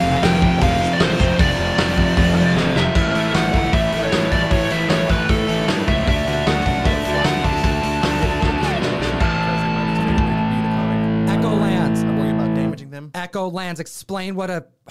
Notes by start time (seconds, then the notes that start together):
Already playing: F2 C3 F3 A3 C4 F5
0.03 F1
0.23 F1 F2 C3 F3 G5, snare, open hi-hat
0.42 F2 C3 F3, kick
0.61 F1 F2 C3 F3 A3 F5, kick, open hi-hat
0.65 C4
0.80 F2 C3 F3 A3 C4
0.93 D5
0.99 A1 F2 C3 F3 C5, snare, open hi-hat
1.12 C5
1.19 F1 F2 C3 F3 A3 C4, kick
1.38 F1 F2 C3 F3 D5, kick, open hi-hat
1.59 F1
1.77 F1 F2 C3 F3, snare, open hi-hat
1.97 F2 C3 F3, kick
2.16 F1 F2 C3 F3 A3 C4, kick, open hi-hat
2.35 C3 F3 A3 C4
2.39 F2
2.56 A1 F2 C3 F3, snare
2.76 F1 F2 C3 F3 E5, snare
2.95 A1 A2 E3 A3 E5, kick, crash
3.15 A1 A2 E3 A3, open hi-hat
3.34 A1 A2 E3 A3 F#5, snare, open hi-hat
3.54 G1 A2 E3 A3, kick, open hi-hat
3.73 A1 A2 E3 A3 E5, kick, open hi-hat
3.92 A1 A2 E3 A3, open hi-hat
4.04 C#5
4.12 A1 A2 E3 A3, snare, open hi-hat
4.32 A1 A2 E3 A3 D5, kick, open hi-hat
4.51 A1 A2 E3 A3 C#5, kick, open hi-hat
4.70 A1 A2 E3 A3 E5, open hi-hat
4.89 A1 A2 E3 A3 C#5, snare, open hi-hat
5.09 A1 A2 E3 A3 B4, kick, open hi-hat
5.27 A1 A2 E3 A3 A4, kick, open hi-hat
5.48 A1 A2 E3 A3, open hi-hat
5.66 G2 A2 E3 A3, snare, open hi-hat
5.87 C#2 A2 E3 A3 E5, kick, open hi-hat
6.06 D2 D3 A3 D4 E5, kick, open hi-hat
6.26 D2 D3 A3 D4, open hi-hat
6.46 D2 D3 A3 D4 F#5, snare, open hi-hat
6.65 B1 D3 A3 D4, kick, open hi-hat
6.84 D2 D3 A3 D4 E5, kick, open hi-hat
7.04 D2 D3 A3 D4, open hi-hat
7.15 D5
7.23 D2 D3 A3 D4 F#5, snare, open hi-hat
7.42 D2 D3 A3 D4 A5, kick, open hi-hat
7.62 D2 D3 A3 D4, kick, open hi-hat
7.81 D2 D3 A3 D4, open hi-hat
8.01 D2 D3 A3 D4, snare, open hi-hat
8.21 D2 D3 A3 D4, kick, open hi-hat
8.41 D2 D3 A3 D4, kick, snare
8.60 D2 D3 A3 D4, snare
8.79 B2 D3 A3 D4, snare
8.99 B1 D3 A3 D4, snare
9.17 A1 A2 E3 A5, kick, crash
9.22 A3
9.99 mid tom
10.08 floor tom
10.18 kick